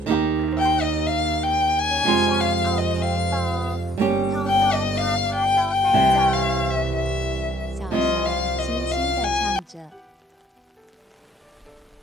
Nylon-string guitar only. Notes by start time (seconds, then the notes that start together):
0.06 D#3 A#3 D#4
0.10 G4
2.04 C3 F3 G#3 C4
2.08 F4
3.98 G3 A#3 C#4 G4
5.93 C3 E3 G3 C4
7.91 C3 F3 G3 C4 F4